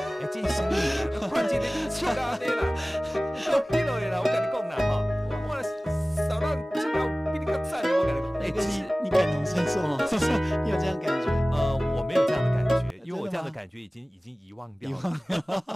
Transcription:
Already playing: F#4 G#4 B4 D#5
0.22 F#4 G#4 D#5
0.43 C#2 E4 G#4 C#5 D#5
0.49 G#4 D#5
0.61 E5
0.75 E4 G#4 D#5
0.96 E4 G#4 C#5 D#5
1.29 E4 G#4 D#5
1.36 E4 C#5
1.53 G#1 E4 G#4 C#5 D#5
1.84 E4 G#4 D#5
2.06 E4 G#4 C#5 D#5
2.40 E4 G#4 D#5
2.45 D#4 A#4
2.60 D#2 D#4 G4 A#4 D#5
2.94 D#4 A#4 D#5
3.14 D#4 G4 A#4 D#5
3.46 D#4 A#4 D#5
3.51 E4 C#5
3.69 A#1 D#4 G4 A#4 D#5
3.73 D#5
4.02 D#4 A#4 D#5
4.22 D#4 G4 A#4 D#5 E5
4.55 D#4 A#4 D#5
4.76 G#1 D#4 G#4 B4 D#5
5.09 D#4 G#4 D#5
5.30 D#4 G#4 B4 D#5
5.63 D#4 G#4 D#5
5.84 D#2 D#4 G#4 B4 D#5
6.17 D#4 G#4 D#5
6.40 D#4 G#4 B4 D#5
6.71 D#4 G#4 D#5
6.77 A#4
6.93 D#2 D#4 G4 A#4 D#5
7.26 D#4 A#4 D#5
7.46 D#4 G4 A#4 D#5
7.79 D#4 E4 A#4 D#5
7.84 C#5
8.02 A#1 D#4 G4 A#4 D#5
8.34 D#4 A#4 D#5
8.57 D#4 G4 A#4 D#5
8.89 D#4 A#4 D#5
9.11 G#1 F#4 G#4 B4 D#5
9.43 F#4 G#4 D#5
9.57 D#4 B4
9.65 F#4 G#4 B4 D#5
9.98 C#4 F#4 G#4 A#4 D#5
10.18 D#2 D#4 F#4 G#4 B4 D#5
10.51 F#4 G#4 D#5
10.71 F#4 G#4 B4 D#5
11.05 E4 F#4 G#4 B4 D#5
11.25 E1 E4 G#4 B4 E5
11.58 E4 G#4 E5
11.79 E4 G#4 B4 E5
12.12 E4 G#4 C#5 E5
12.16 E4
12.28 F#4 D#5
12.33 B1 E4 G#4 B4 E5
12.65 E4 G#4 E5
12.70 E4 C#5

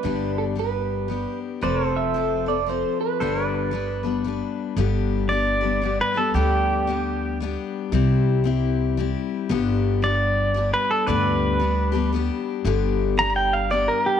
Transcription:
Already playing: B4 D5
0.03 G1 G2 D3 G3 B3 D4 G4
0.38 A4
0.55 G3 B3 D4 G4 B4
1.08 G3 B3 D4 G4
1.61 F1 F3 C4 F4 A4 B4 C5 D5
1.88 A4 C5
1.97 E5
2.14 F3 C4 F4 A4
2.46 C4 F4 A4 D5
2.66 F3 C4 F4 A4 C5
3.01 B4
3.20 G1 G2 D3 G3 B3 D4 A4 B4 C5
3.45 B4 D5
3.71 G3 B3 D4 B4
4.03 G3 B3 D4 B4
4.24 G3 B3 D4 B4
4.77 G1 G2 D3 G3 B3 D4 G4
5.29 G3 B3 D4 G4 D5
5.61 G3 B3 D4 G4
5.82 G3 B3 D4 G4
6.01 B4
6.14 G3 B3 D4 G4 A4
6.34 D2 G2 D3 G3 B3 D4 G4
6.87 G3 B3 D4 G4
7.40 G3 B3 D4 G4
7.92 C2 C3 G3 C4 E4 G4
8.44 G3 C4 E4 G4
8.97 G3 C4 E4 G4
9.49 G1 G2 D3 G3 B3 D4 G4
10.02 G3 B3 D4 G4 D5
10.54 G3 B3 D4 G4
10.74 B4
10.91 A4
11.07 D2 G2 D3 G3 B3 D4 G4 B4 D5
11.60 G3 B3 D4 G4
11.92 G3 B3 D4 G4
12.13 G3 B3 D4 G4
12.65 G1 G2 D3 G3 B3 D4 G4
13.18 B3 D4 G4 A#5
13.36 G5
13.53 F5
13.70 G3 B3 D4 G4 D5
13.88 A#4
14.06 G4

